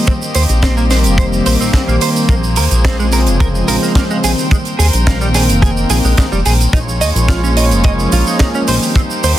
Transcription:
Already playing: A#3 G4 C5 D#5
0.06 D#3 G3 A#3 C4, kick, closed hi-hat, shaker
0.22 shaker
0.35 D#2 C5, open hi-hat, shaker
0.49 A#1 D#3 G3 A#3 C4, closed hi-hat, shaker
0.63 C4, kick, snare, closed hi-hat, shaker
0.77 D#3 G3 A#3 C4, shaker
0.91 C5, snare, open hi-hat, shaker
1.04 F1, closed hi-hat, shaker
1.18 D#3 G3 A#3 C4 C5, kick, closed hi-hat, shaker
1.33 shaker
1.46 A#1 C5, open hi-hat, shaker
1.60 A#1 D#3 G3 A#3 C4, shaker
1.74 C4, kick, snare, closed hi-hat, shaker
1.88 A#1 A#3, shaker
2.01 D#3 G3 A#3 C4 C5, open hi-hat, shaker
2.16 shaker
2.29 A#1 C#3 F3 G#3 A#3 C4 G#4, kick, closed hi-hat, shaker
2.43 shaker
2.56 D#2 A#4, open hi-hat, shaker
2.71 A#1 C#3 F3 G#3 C4, closed hi-hat, shaker
2.85 C4, kick, snare, closed hi-hat, shaker
2.99 C#3 F3 G#3 C4, shaker
3.12 A#4, open hi-hat, shaker
3.27 F1, closed hi-hat, shaker
3.40 C#3 F3 G#3 C4 A#4, kick, closed hi-hat, shaker
3.55 shaker
3.68 A#1 A#4, open hi-hat, shaker
3.82 C#3 F3 G#3 A#3 C4, shaker
3.95 A#3, kick, snare, closed hi-hat, shaker
4.10 G#3, shaker
4.23 A#1 D#3 G3 A#3 C4 G#4 A#4 G5, open hi-hat, shaker
4.38 shaker
4.51 D#3 G3 G#3 A#3 C4, kick, closed hi-hat, shaker
4.65 closed hi-hat, shaker
4.79 D#2 G#4, open hi-hat, shaker
4.93 A#1 D#3 G3 A#3 C4, closed hi-hat, shaker
5.07 A#3, kick, snare, closed hi-hat, shaker
5.20 D#3 G3 A#3 C4, shaker
5.34 G#4, snare, open hi-hat, shaker
5.49 F1, closed hi-hat, shaker
5.62 D#3 A#3 C4 G#4, kick, closed hi-hat, shaker
5.77 shaker
5.90 A#1 G#4, open hi-hat, shaker
6.04 A#1 G#3, shaker
6.17 D#3 G3 G#3 A#3 C4, kick, snare, closed hi-hat, shaker
6.32 F1 G3, shaker
6.45 A#1 D#3 G3 A#3 C4 G#4, open hi-hat, shaker
6.61 closed hi-hat, shaker
6.73 A#1 F3 G#3 A#3 C#4 D#4 F4 C#5, kick, closed hi-hat, shaker
6.89 shaker
7.01 D#2 D#5, open hi-hat, shaker
7.15 A#1 F3 G#3 A#3 C#4, closed hi-hat, shaker
7.28 F4, kick, snare, closed hi-hat, shaker
7.43 F3 G#3 A#3 C#4, shaker
7.57 D#5, open hi-hat, shaker
7.71 F1, closed hi-hat, shaker
7.84 F3 G#3 A#3 C#4 D#5, kick, closed hi-hat, shaker
7.99 shaker
8.12 A#1 F4, open hi-hat, shaker
8.26 F3 G#3 A#3 C#4 D#4, shaker
8.39 D#4, kick, snare, closed hi-hat, shaker
8.54 C#4, shaker
8.67 A#1 D#3 G3 A#3 C4 G4 C5, open hi-hat, shaker
8.83 shaker
8.95 D#3 G3 A#3 C4, kick, closed hi-hat, shaker
9.10 shaker
9.23 D#2 C5, open hi-hat, shaker

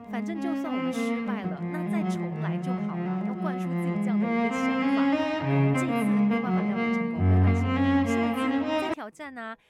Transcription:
0.05 G#3
0.37 C#4
0.67 C4
0.96 A#3
1.26 G#3
1.44 F#3
1.58 F3
1.86 G#3
2.04 F#3
2.16 F3
2.33 D#3
2.47 F3
2.63 F#3
2.78 G#3
2.91 F3
3.06 F#3
3.21 G#3
3.36 F#3
3.64 F3
3.94 G#3
4.23 A#3
4.52 C4
4.82 C#4
5.13 D#4
5.44 C#3
5.75 C4
5.90 A#3
6.03 G#3
6.31 A#3
6.47 F#3
6.59 G#3
6.76 A#3
7.17 F#2
7.47 A#3
7.63 C4
7.77 C#4
8.07 A#3
8.36 C4
8.51 C#4
8.64 D#4

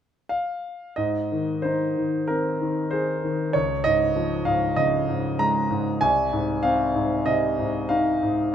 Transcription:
0.29 F5
0.96 G#2 D#5
1.32 D#3
1.62 D#4 C5
1.97 D#3
2.28 C4 A#4
2.61 D#3
2.91 G#4 C5
3.24 D#3
3.53 C#2 C#5
3.84 G#2 D#5
4.16 F3
4.45 G#2 F5
4.76 C#3 D#5
5.09 G#2
5.39 G#3 A#5
5.71 G#2
6.01 C2 G#5
6.33 G#2
6.63 C4 F5
6.95 G#2
7.26 C3 D#5
7.59 G#2
7.89 D#4 F5
8.23 G#2

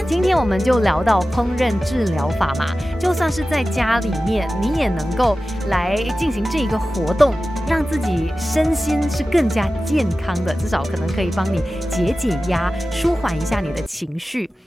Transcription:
Already playing: D2 A3 F#4 D5
0.00 D4
0.11 A4, shaker
0.23 D4 A4 B4, shaker
0.35 F#4, kick, shaker
0.48 A4 D5
0.60 A3 A4, shaker
0.72 A3 F#4, shaker
0.77 D5
0.84 D4 C5, kick, shaker
0.97 A4 E5
1.09 A3, shaker
1.21 D4 C5, shaker
1.32 F#4, kick, cross-stick, shaker
1.45 A4
1.58 F#4, shaker
1.70 A3 A4, shaker
1.81 E2 G3 E4 B4 D5, kick, shaker
1.94 E4 A4
2.07 B4, shaker
2.18 E4 G4, shaker
2.30 G4 E5, kick, shaker
2.43 E5
2.55 B3, shaker
2.67 B3 B4, shaker
2.80 E4, kick, shaker
2.93 A4 B4
3.04 E4 D5, shaker
3.17 A4 B4, shaker
3.28 G3, kick, cross-stick, shaker
3.41 G5 A5
3.54 G4 A5, shaker
3.66 G4 E5, shaker
3.76 A1 A3 C5 E5, kick, shaker
3.90 E4 A4
4.02 C5, shaker
4.13 E4 A4 G5, shaker
4.27 A4, kick, shaker
4.39 E5 B5
4.49 C4 A5, shaker
4.63 C4 C5, shaker
4.74 E4 G5, kick, shaker
4.88 A4 C5
4.99 C4, shaker
5.11 E4 A4, shaker
5.23 A4, kick, cross-stick, shaker
5.36 A4
5.48 A4, shaker
5.60 C4 A4, shaker
5.71 A1 G3 F4 A4 F5, kick, shaker
5.85 C4 E5
5.97 G4, shaker
6.09 C4 C5 A5, shaker
6.21 F4, kick, shaker
6.33 A4
6.45 A3 B5, shaker
6.58 A3 A4, shaker
6.69 C4 A5, kick, shaker
6.83 G4 A4
6.95 A3, shaker
7.07 C4 A4, shaker
7.19 F4, kick, cross-stick, shaker
7.31 F4 E5
7.43 F4, shaker
7.55 A3 C5, shaker
7.67 D2 F#3 A3 F#4 D5, kick, shaker
7.80 D4 A4
7.92 A4, shaker
8.03 D4 A4 F#5, shaker
8.16 F#4, kick, shaker
8.29 A4 D5
8.41 A3, shaker
8.53 A3 A4, shaker
8.64 D4 E5, kick, shaker
8.77 A4 E5
8.89 A3 F#5, shaker
9.02 D4 C5, shaker
9.13 F#4 D5, kick, cross-stick, shaker
9.26 F#4 A4
9.38 F#4, shaker
9.50 A3 A4, shaker
9.62 E2 G3 E4 B4 E5, kick, shaker
9.75 E4 A4
9.87 B4, shaker
9.99 E4 A4, shaker
10.11 G4, kick, shaker
10.23 E5
10.35 B3, shaker
10.48 B3 B4, shaker
10.59 E4, kick, swell, shaker
10.73 A4 B4
10.84 G3 D5, shaker
10.96 B4, shaker
11.09 G3, kick, cross-stick, shaker
11.21 G3 A4
11.32 E5, shaker
11.45 E4 E5, shaker
11.50 D5
11.56 A1 A3 C5, kick, shaker
11.70 E4 A4
11.82 C5, shaker
11.92 E4 A4 E5, shaker
12.06 A4, kick, shaker
12.18 E5
12.29 C4 F5, shaker
12.43 C4 C5, shaker
12.54 E4 E5, kick, shaker
12.67 A4 C5
12.80 C4, shaker
12.91 E4 A4, shaker
13.04 A4, kick, cross-stick, shaker
13.16 A4
13.28 A4, shaker
13.40 C4 A4, shaker
13.52 A1 G3 F4 A4 D5, kick, shaker
13.66 C4 E5
13.77 G4, shaker

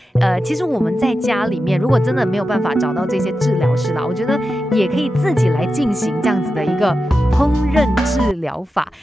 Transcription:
0.15 B2 D3 B3 A4 B4
0.37 A4
0.80 A3 A4
1.02 B3
1.24 A3 B4
1.46 F#3
1.68 D3
1.89 B2 A4
2.11 F#4
2.54 A3 A4
2.76 B3 F#4
2.98 A3
3.09 B4
3.19 F#3
3.41 D3 A4
3.63 B2 B3 B4
3.84 A4
4.28 A3 A4
4.50 B3
4.71 A3 B4
4.93 F#3
5.15 D3
5.37 B2 A4
5.59 F#4
6.02 A3 A4
6.24 B3 F#4
6.45 A3
6.56 G4
6.67 F#3 F#4
6.89 D3
7.11 B1 B2 D3 B3 A4 B4 B5, kick, closed hi-hat
7.33 B1 A5, kick, closed hi-hat
7.54 closed hi-hat
7.76 A3 A5, closed hi-hat
7.97 B3 D5, clap, closed hi-hat
8.19 A3 B5, closed hi-hat

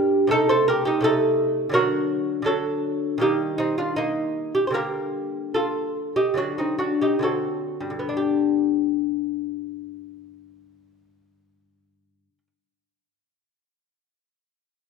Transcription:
Already playing: G2 G3 D4 G4 A#4
0.27 C3 A3 A4
0.32 D#4
0.49 A4 C5
0.68 G4 A#4
0.85 D#4 G4
1.01 C3 A3 A4
1.05 D#4
1.69 D3 F#3 D4
1.74 F#4 A#4
2.42 D3 F#3 D4 A4
2.47 F#4
3.18 D#3 G3 A#3 G4
3.22 D#4
3.58 C4 D#4
3.78 D4 F4
3.96 A#3 D#4
4.55 G4
4.67 D3 C5
4.72 G3 A#3 G4 A#4
5.54 F4 A4
6.16 D#4 G4
6.34 D3 F#3 F#4
6.38 D4
6.58 C4 D#4
6.79 D4 F#4
7.01 D#4 G4
7.19 D3 F#3 C4 A4
7.24 F#4
7.80 G2
7.90 D3
7.99 B3
8.09 D4
8.17 G4

